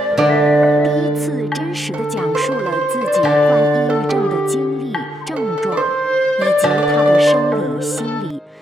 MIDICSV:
0, 0, Header, 1, 6, 480
1, 0, Start_track
1, 0, Tempo, 882353
1, 819, Time_signature, 2, 2, 24, 8
1, 1296, Tempo, 853485
1, 3696, Tempo, 881057
1, 4598, End_track
2, 0, Start_track
2, 0, Title_t, "Dizi"
2, 0, Program_c, 0, 73
2, 0, Note_on_c, 0, 74, 94
2, 82, Note_off_c, 0, 74, 0
2, 123, Note_on_c, 0, 74, 75
2, 159, Note_on_c, 0, 76, 69
2, 167, Note_off_c, 0, 74, 0
2, 221, Note_on_c, 0, 74, 69
2, 230, Note_off_c, 0, 76, 0
2, 245, Note_on_c, 0, 76, 66
2, 253, Note_off_c, 0, 74, 0
2, 300, Note_on_c, 0, 74, 61
2, 309, Note_off_c, 0, 76, 0
2, 342, Note_on_c, 0, 76, 64
2, 350, Note_off_c, 0, 74, 0
2, 381, Note_on_c, 0, 74, 67
2, 389, Note_off_c, 0, 76, 0
2, 428, Note_on_c, 0, 76, 68
2, 436, Note_off_c, 0, 74, 0
2, 468, Note_on_c, 0, 74, 84
2, 476, Note_off_c, 0, 76, 0
2, 588, Note_off_c, 0, 74, 0
2, 1042, Note_on_c, 0, 72, 44
2, 1079, Note_on_c, 0, 69, 68
2, 1087, Note_off_c, 0, 72, 0
2, 1318, Note_on_c, 0, 72, 75
2, 1327, Note_off_c, 0, 69, 0
2, 1678, Note_on_c, 0, 74, 73
2, 1686, Note_off_c, 0, 72, 0
2, 1790, Note_off_c, 0, 74, 0
2, 1797, Note_on_c, 0, 74, 79
2, 2157, Note_on_c, 0, 69, 62
2, 2166, Note_off_c, 0, 74, 0
2, 2269, Note_off_c, 0, 69, 0
2, 2288, Note_on_c, 0, 67, 58
2, 2608, Note_off_c, 0, 67, 0
2, 2883, Note_on_c, 0, 84, 26
2, 2900, Note_off_c, 0, 84, 0
2, 2904, Note_on_c, 0, 81, 29
2, 2917, Note_off_c, 0, 81, 0
2, 2920, Note_on_c, 0, 79, 30
2, 2939, Note_off_c, 0, 79, 0
2, 2943, Note_on_c, 0, 76, 36
2, 2954, Note_off_c, 0, 76, 0
2, 2958, Note_on_c, 0, 74, 37
2, 2970, Note_off_c, 0, 74, 0
2, 2974, Note_on_c, 0, 72, 40
2, 2985, Note_off_c, 0, 72, 0
2, 2986, Note_on_c, 0, 69, 66
2, 3204, Note_off_c, 0, 69, 0
2, 3237, Note_on_c, 0, 72, 68
2, 3594, Note_on_c, 0, 74, 72
2, 3602, Note_off_c, 0, 72, 0
2, 3705, Note_off_c, 0, 74, 0
2, 3716, Note_on_c, 0, 74, 81
2, 4065, Note_on_c, 0, 72, 54
2, 4074, Note_off_c, 0, 74, 0
2, 4095, Note_on_c, 0, 74, 45
2, 4103, Note_off_c, 0, 72, 0
2, 4123, Note_on_c, 0, 72, 52
2, 4132, Note_off_c, 0, 74, 0
2, 4178, Note_off_c, 0, 72, 0
2, 4444, Note_on_c, 0, 69, 70
2, 4532, Note_off_c, 0, 69, 0
2, 4598, End_track
3, 0, Start_track
3, 0, Title_t, "Pipa"
3, 0, Program_c, 1, 105
3, 0, Note_on_c, 1, 74, 92
3, 72, Note_off_c, 1, 74, 0
3, 100, Note_on_c, 1, 74, 80
3, 559, Note_off_c, 1, 74, 0
3, 1054, Note_on_c, 1, 69, 62
3, 1167, Note_off_c, 1, 69, 0
3, 1182, Note_on_c, 1, 69, 62
3, 1275, Note_off_c, 1, 69, 0
3, 1277, Note_on_c, 1, 72, 66
3, 1322, Note_off_c, 1, 72, 0
3, 1329, Note_on_c, 1, 72, 46
3, 1366, Note_off_c, 1, 72, 0
3, 1372, Note_on_c, 1, 72, 51
3, 1407, Note_off_c, 1, 72, 0
3, 1413, Note_on_c, 1, 72, 43
3, 1446, Note_off_c, 1, 72, 0
3, 1453, Note_on_c, 1, 72, 46
3, 1481, Note_off_c, 1, 72, 0
3, 1488, Note_on_c, 1, 72, 41
3, 1531, Note_off_c, 1, 72, 0
3, 1538, Note_on_c, 1, 72, 44
3, 1580, Note_off_c, 1, 72, 0
3, 1592, Note_on_c, 1, 72, 39
3, 1627, Note_off_c, 1, 72, 0
3, 1650, Note_on_c, 1, 72, 45
3, 1678, Note_off_c, 1, 72, 0
3, 1686, Note_on_c, 1, 72, 42
3, 1716, Note_off_c, 1, 72, 0
3, 1722, Note_on_c, 1, 72, 54
3, 1754, Note_off_c, 1, 72, 0
3, 1781, Note_on_c, 1, 74, 78
3, 2001, Note_off_c, 1, 74, 0
3, 2001, Note_on_c, 1, 72, 78
3, 2119, Note_off_c, 1, 72, 0
3, 2148, Note_on_c, 1, 69, 67
3, 2256, Note_off_c, 1, 69, 0
3, 2256, Note_on_c, 1, 67, 57
3, 2593, Note_off_c, 1, 67, 0
3, 2973, Note_on_c, 1, 69, 66
3, 3084, Note_off_c, 1, 69, 0
3, 3092, Note_on_c, 1, 69, 57
3, 3169, Note_off_c, 1, 69, 0
3, 3173, Note_on_c, 1, 74, 52
3, 3202, Note_on_c, 1, 72, 71
3, 3213, Note_off_c, 1, 74, 0
3, 3548, Note_off_c, 1, 72, 0
3, 3563, Note_on_c, 1, 74, 75
3, 3681, Note_off_c, 1, 74, 0
3, 3688, Note_on_c, 1, 74, 77
3, 3719, Note_off_c, 1, 74, 0
3, 3726, Note_on_c, 1, 74, 56
3, 3759, Note_off_c, 1, 74, 0
3, 3766, Note_on_c, 1, 74, 67
3, 3785, Note_off_c, 1, 74, 0
3, 3792, Note_on_c, 1, 74, 56
3, 3840, Note_off_c, 1, 74, 0
3, 3853, Note_on_c, 1, 74, 61
3, 3875, Note_off_c, 1, 74, 0
3, 3882, Note_on_c, 1, 74, 54
3, 3911, Note_off_c, 1, 74, 0
3, 3918, Note_on_c, 1, 74, 63
3, 3960, Note_off_c, 1, 74, 0
3, 3967, Note_on_c, 1, 74, 57
3, 4010, Note_off_c, 1, 74, 0
3, 4034, Note_on_c, 1, 72, 57
3, 4154, Note_off_c, 1, 72, 0
3, 4418, Note_on_c, 1, 69, 63
3, 4518, Note_off_c, 1, 69, 0
3, 4598, End_track
4, 0, Start_track
4, 0, Title_t, "Xiao"
4, 0, Program_c, 2, 77
4, 0, Note_on_c, 2, 74, 102
4, 95, Note_off_c, 2, 74, 0
4, 98, Note_on_c, 2, 74, 99
4, 558, Note_off_c, 2, 74, 0
4, 1078, Note_on_c, 2, 69, 71
4, 1180, Note_off_c, 2, 69, 0
4, 1190, Note_on_c, 2, 69, 72
4, 1315, Note_on_c, 2, 72, 86
4, 1324, Note_off_c, 2, 69, 0
4, 1666, Note_on_c, 2, 74, 83
4, 1675, Note_off_c, 2, 72, 0
4, 1784, Note_off_c, 2, 74, 0
4, 1799, Note_on_c, 2, 74, 93
4, 2146, Note_on_c, 2, 69, 76
4, 2154, Note_off_c, 2, 74, 0
4, 2273, Note_on_c, 2, 67, 69
4, 2281, Note_off_c, 2, 69, 0
4, 2623, Note_off_c, 2, 67, 0
4, 2951, Note_on_c, 2, 72, 50
4, 2979, Note_on_c, 2, 69, 68
4, 2988, Note_off_c, 2, 72, 0
4, 3093, Note_off_c, 2, 69, 0
4, 3097, Note_on_c, 2, 69, 77
4, 3202, Note_off_c, 2, 69, 0
4, 3205, Note_on_c, 2, 72, 90
4, 3575, Note_on_c, 2, 74, 85
4, 3583, Note_off_c, 2, 72, 0
4, 3689, Note_off_c, 2, 74, 0
4, 3693, Note_on_c, 2, 74, 94
4, 4172, Note_on_c, 2, 69, 55
4, 4181, Note_off_c, 2, 74, 0
4, 4218, Note_on_c, 2, 72, 57
4, 4226, Note_off_c, 2, 69, 0
4, 4255, Note_on_c, 2, 69, 55
4, 4263, Note_off_c, 2, 72, 0
4, 4311, Note_on_c, 2, 72, 56
4, 4319, Note_off_c, 2, 69, 0
4, 4345, Note_on_c, 2, 69, 55
4, 4353, Note_off_c, 2, 72, 0
4, 4386, Note_on_c, 2, 72, 55
4, 4394, Note_off_c, 2, 69, 0
4, 4426, Note_on_c, 2, 69, 57
4, 4434, Note_off_c, 2, 72, 0
4, 4530, Note_off_c, 2, 69, 0
4, 4598, End_track
5, 0, Start_track
5, 0, Title_t, "Guzheng"
5, 0, Program_c, 3, 107
5, 95, Note_on_c, 3, 50, 70
5, 1540, Note_off_c, 3, 50, 0
5, 1773, Note_on_c, 3, 50, 55
5, 3209, Note_off_c, 3, 50, 0
5, 3689, Note_on_c, 3, 50, 55
5, 4598, Note_off_c, 3, 50, 0
5, 4598, End_track
6, 0, Start_track
6, 0, Title_t, "Drums"
6, 343, Note_on_c, 9, 77, 45
6, 397, Note_off_c, 9, 77, 0
6, 826, Note_on_c, 9, 76, 61
6, 880, Note_off_c, 9, 76, 0
6, 1785, Note_on_c, 9, 76, 56
6, 1842, Note_off_c, 9, 76, 0
6, 2737, Note_on_c, 9, 76, 59
6, 2794, Note_off_c, 9, 76, 0
6, 3691, Note_on_c, 9, 76, 56
6, 3746, Note_off_c, 9, 76, 0
6, 4170, Note_on_c, 9, 76, 37
6, 4170, Note_on_c, 9, 77, 37
6, 4224, Note_off_c, 9, 76, 0
6, 4224, Note_off_c, 9, 77, 0
6, 4598, End_track
0, 0, End_of_file